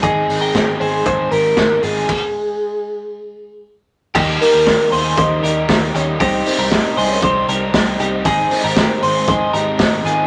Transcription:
0.02 picked electric bass G#1, overdriven electric guitar G#2 D#3 G#3 C4 D#4, clean electric guitar D#4 G#4, soft synth lead G#4, kick, closed hi-hat
0.28 picked electric bass G#1, overdriven electric guitar G#3 C4 D#4, open hi-hat
0.41 clean electric guitar A#4 G5
0.54 picked electric bass G#1, overdriven electric guitar G#2 D#3 G#3 C4 D#4, kick, snare, closed hi-hat
0.79 picked electric bass G#1, overdriven electric guitar G#3 C4 D#4, clean electric guitar G#4 C5, open hi-hat
1.05 picked electric bass G#1, overdriven electric guitar D#3 G#3 C4 D#4, clean electric guitar G#4 C5, soft synth lead C5, kick, closed hi-hat
1.30 picked electric bass G#1, overdriven electric guitar G#3 C4 D#4, clean electric guitar G4 A#4, soft synth lead A#4, open hi-hat
1.56 picked electric bass G#1, overdriven electric guitar G#2 D#3 G#3 C4 D#4, kick, snare, closed hi-hat
1.81 picked electric bass G#1, overdriven electric guitar G#3 C4 D#4, clean electric guitar F4 G#4, soft synth lead G#4, open hi-hat
2.09 kick, crash
4.15 picked electric bass D#2, overdriven electric guitar D#3 G3 A#3 D#4, string machine D#3 D#4 G4 A#4, clean electric guitar D#4 G4, kick, crash
4.40 overdriven electric guitar G3 A#3 D#4, soft synth lead A#4, hi-hat pedal, open hi-hat
4.53 picked electric bass D#2, clean electric guitar G4 A#4
4.66 overdriven electric guitar D#3 G3 A#3 D#4, kick, snare, hi-hat pedal, open hi-hat
4.92 picked electric bass D#2, overdriven electric guitar G3 A#3 D#4, clean electric guitar G#4 C5, hi-hat pedal, open hi-hat
5.16 picked electric bass D#2, overdriven electric guitar D#3 G3 A#3 D#4, clean electric guitar G4 C5, soft synth lead D#5, kick, hi-hat pedal, open hi-hat
5.42 picked electric bass D#2, overdriven electric guitar G3 A#3 D#4, clean electric guitar G4 A#4, hi-hat pedal, open hi-hat
5.68 picked electric bass D#2, overdriven electric guitar D#3 G3 A#3 D#4, kick, snare, hi-hat pedal, open hi-hat
5.93 picked electric bass D#2, overdriven electric guitar G3 A#3 D#4, clean electric guitar D#4 G4, soft synth lead C#5, hi-hat pedal, open hi-hat
6.20 picked electric bass C2, overdriven electric guitar C3 G3 C4 D#4, string machine C3 C4, clean electric guitar D#4 G4, soft synth lead C5, kick, hi-hat pedal, open hi-hat
6.45 overdriven electric guitar G3 C4 D#4, soft synth lead C5, hi-hat pedal, open hi-hat
6.58 picked electric bass C2, clean electric guitar G4 A#4
6.71 overdriven electric guitar C3 G3 C4 D#4, soft synth lead D#5, kick, snare, hi-hat pedal, open hi-hat
6.96 picked electric bass C2, overdriven electric guitar G3 C4 D#4, clean electric guitar G#4 C5, hi-hat pedal, open hi-hat
7.11 soft synth lead C#5
7.22 picked electric bass C2, overdriven electric guitar C3 G3 C4 D#4, clean electric guitar G4 C5, soft synth lead C5, kick, hi-hat pedal, open hi-hat
7.47 picked electric bass C2, overdriven electric guitar G3 C4 D#4, clean electric guitar G4 A#4, hi-hat pedal, open hi-hat
7.73 picked electric bass C2, overdriven electric guitar C3 G3 C4 D#4, kick, snare, hi-hat pedal, open hi-hat
7.98 picked electric bass C2, overdriven electric guitar G3 C4 D#4, clean electric guitar D#4 G4, hi-hat pedal, open hi-hat
8.24 picked electric bass G#1, overdriven electric guitar G#2 D#3 G#3 C4 D#4, string machine G#3, clean electric guitar D#4 G#4, kick, hi-hat pedal, open hi-hat
8.50 overdriven electric guitar G#3 C4 D#4, soft synth lead C5, hi-hat pedal, open hi-hat
8.64 picked electric bass G#1, clean electric guitar G4 A#4
8.76 overdriven electric guitar G#2 D#3 G#3 C4 D#4, kick, snare, hi-hat pedal, open hi-hat
9.01 picked electric bass G#1, overdriven electric guitar G#3 C4 D#4, clean electric guitar G#4 C5, hi-hat pedal, open hi-hat
9.27 picked electric bass G#1, overdriven electric guitar D#3 G#3 C4 D#4, clean electric guitar G#4 C5, soft synth lead D#5, kick, hi-hat pedal, open hi-hat
9.53 picked electric bass G#1, overdriven electric guitar G#3 C4 D#4, clean electric guitar G4 A#4, hi-hat pedal, open hi-hat
9.79 picked electric bass G#1, overdriven electric guitar G#2 D#3 G#3 C4 D#4, soft synth lead D#5, kick, snare, hi-hat pedal, open hi-hat
10.04 picked electric bass G#1, overdriven electric guitar G#3 C4 D#4, clean electric guitar F4 G#4, hi-hat pedal, open hi-hat

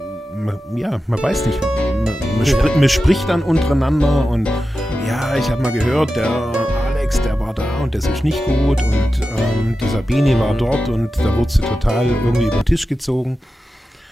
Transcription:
Already playing: steel-string acoustic guitar D5
1.17 steel-string acoustic guitar A4
1.32 upright bass B1, steel-string acoustic guitar B2 F#3 A3 D4 F#4
1.62 steel-string acoustic guitar C#5
1.76 steel-string acoustic guitar B2 F#3 A3 D4 F#4
2.06 steel-string acoustic guitar E5
2.20 upright bass F#1, steel-string acoustic guitar B2 F#3 A3 D4 F#4 D5
2.52 steel-string acoustic guitar C#5
2.65 steel-string acoustic guitar B2 F#3 A3 D4 F#4
2.94 steel-string acoustic guitar A3 D4 F#4 B4
3.10 upright bass G1, steel-string acoustic guitar D3 F#3 B3 D4 G4
3.55 upright bass C#2, steel-string acoustic guitar D3 F#3 B3 D4 G4
4.00 upright bass B1, steel-string acoustic guitar D3 F#3 B3 D4 G4
4.45 upright bass A1, steel-string acoustic guitar D3 F#3 B3 D4 G4
4.74 steel-string acoustic guitar B3 D4 G4 B4
4.89 upright bass G#1, steel-string acoustic guitar D3 G#3 B3 E4 G#4
5.22 steel-string acoustic guitar D5
5.35 steel-string acoustic guitar D3 G#3 B3 E4 G#4
5.64 steel-string acoustic guitar F#5
5.80 upright bass E2, steel-string acoustic guitar D3 G#3 B3 E4 G#4 E5
6.08 steel-string acoustic guitar D5
6.23 steel-string acoustic guitar D3 G#3 B3 E4 G#4
6.52 steel-string acoustic guitar B3 E4 G#4 C#5
6.68 upright bass F#1, steel-string acoustic guitar C#3 E3 A#3 C#4 F#4
7.13 steel-string acoustic guitar C#3 E3 A#3 C#4 F#4
7.57 upright bass C#2, steel-string acoustic guitar C#3 E3 A#3 C#4 F#4
8.03 steel-string acoustic guitar C#3 E3 A#3 C#4 F#4
8.31 steel-string acoustic guitar A#3 C#4 F#4 D5
8.47 upright bass B1, steel-string acoustic guitar B2 F#3 A3 D4 F#4
8.78 steel-string acoustic guitar F#5
8.92 steel-string acoustic guitar B2 F#3 A3 D4 F#4
9.22 steel-string acoustic guitar F#5
9.36 upright bass F#1, steel-string acoustic guitar B2 F#3 A3 D4 F#4 E5
9.81 steel-string acoustic guitar B2 F#3 A3 D4 F#4
10.10 steel-string acoustic guitar A3 D4 F#4 D5
10.25 upright bass G1, steel-string acoustic guitar D3 F#3 B3 D4 G4
10.72 steel-string acoustic guitar D3 F#3 B3 D4 G4
11.16 upright bass D2, steel-string acoustic guitar D3 F#3 B3 D4 G4
11.61 steel-string acoustic guitar D3 F#3 B3 D4 G4
11.89 steel-string acoustic guitar D4 G4 B4
11.93 steel-string acoustic guitar B3
12.05 upright bass G#1, steel-string acoustic guitar D3 G#3 B3 E4
12.09 steel-string acoustic guitar G#4
12.35 steel-string acoustic guitar D5
12.51 steel-string acoustic guitar D3 G#3 B3 E4 G#4

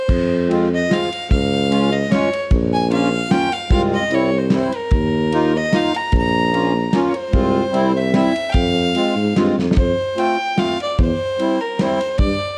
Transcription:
Already playing: fiddle C5
0.09 tuba F2, kick, crash
0.48 accordion G#3 C4 F4, ride
0.74 fiddle D#5
0.88 accordion G#3 C4 F4, snare, ride
0.93 fiddle F5
1.12 ride
1.30 tuba C#2, fiddle F5, kick, ride
1.70 accordion G#3 C#4 F4, ride
1.92 fiddle D#5
2.08 accordion G#3 C#4 F4, fiddle C#5, snare, ride
2.33 ride
2.51 tuba A#1, kick, ride
2.73 fiddle G#5
2.88 accordion A#3 C#4 F4, fiddle F5, ride
3.29 accordion A#3 C#4 F4, fiddle G5, snare, ride
3.52 fiddle F5, ride
3.69 tuba C2, accordion G#3 C4 F4, fiddle F5, kick, ride
3.94 fiddle D#5
4.09 tuba C2, accordion G3 C4 E4, ride
4.14 fiddle C#5
4.38 fiddle C5
4.50 accordion G3 C4 E4, snare, ride
4.56 fiddle C5
4.72 fiddle A#4, ride
4.91 tuba D#2, kick, ride
5.32 accordion A#3 D#4 F4, ride
5.56 fiddle D#5
5.71 accordion A#3 D#4 F4, snare, ride
5.76 fiddle F5
5.94 fiddle A#5, ride
6.12 tuba A#1, kick, ride
6.17 fiddle A#5
6.52 accordion A#3 C#4 F4, ride
6.92 accordion A#3 C#4 F4, snare, ride
7.08 fiddle C#5
7.14 fiddle C5, ride
7.31 tuba C2, accordion G#3 C4 F4, kick, ride
7.71 tuba C2, accordion G3 C4 E4, ride
7.97 fiddle E5
8.12 accordion G3 C4 E4, fiddle E5, snare, ride
8.36 ride
8.49 fiddle F5 G5
8.54 tuba F2, kick, ride
8.94 accordion G#3 C4 F4, ride
9.16 tuba G#2
9.35 tuba G2, accordion G#3 C4 F4, snare, ride
9.57 tuba F2, snare
9.71 snare
9.76 tuba F2, fiddle C5, kick, ride
10.16 accordion A3 C4 F4, fiddle G5, ride
10.57 accordion A3 C4 F4, fiddle F5, snare, ride
10.80 fiddle D5, ride
10.99 tuba E2, fiddle C5, kick, ride
11.39 accordion G3 C4 E4, ride
11.60 fiddle A#4
11.79 accordion G3 C4 E4, fiddle C5, snare, ride
12.01 ride
12.18 tuba G2, fiddle D5, kick, ride

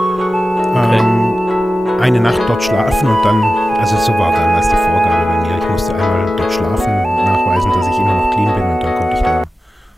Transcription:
Already playing: tine electric piano F#3 F#4 G#4 A4 B4 E5 F#5, flute C#6
0.18 tine electric piano F#3 F#4 G#4 A4 F#5
0.33 flute A5
0.56 tine electric piano F#3 E4 F#4 A4 D#5
0.95 tine electric piano F#3 E4 F#4 A4 E5
1.47 tine electric piano F#3 E4 F#4 A4 E5
1.86 tine electric piano F#3 E4 F#4 A4 B4
2.25 tine electric piano F#3 F#4 G#4 A4 D#5
2.37 tine electric piano A3 E4 G#4 B4 C#5
2.66 flute E5
2.91 flute G#5
3.03 tine electric piano A3 E4 G#4 B4 C#5, flute B5
3.43 flute A5
3.54 tine electric piano A3 E4 G#4 B4 C#5
3.69 flute G#5
3.93 tine electric piano A3 E4 G#4 B4 C#5
4.32 tine electric piano A3 E4 G#4 B4 E5
4.70 tine electric piano A3 E4 G#4 B4 D#5
5.10 tine electric piano A3 E4 G#4 B4 E5
5.61 tine electric piano A3 E4 G#4 B4 D#5
6.00 tine electric piano A3 E4 G#4 B4 E5 B5
6.27 tine electric piano E5
6.39 tine electric piano A3 E4 G#4 B4 C#5
6.77 tine electric piano B3 F#4 A4 C#5 D#5, flute F#5
7.05 flute A5
7.17 tine electric piano B3 F#4 A4 C#5 D5
7.26 tine electric piano D#5
7.56 flute B5
7.68 tine electric piano B3 F#4 A4 C#5 D#5
7.82 flute A5
8.06 tine electric piano B3 F#4 A4 C#5 D#5
8.46 tine electric piano B3 F#4 A4 C#5 D#5
8.60 flute F#5
8.84 tine electric piano B3 F#4 A4 C#5 D#5
9.23 tine electric piano B3 F#4 A4 C#5 F#5

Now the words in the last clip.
Okay. Ähm, eine Nacht dort schlafen und dann, also so war damals die Vorgabe bei mir. Ich musste einmal dort schlafen, nachweisen, dass ich immer noch clean bin und dann konnte ich da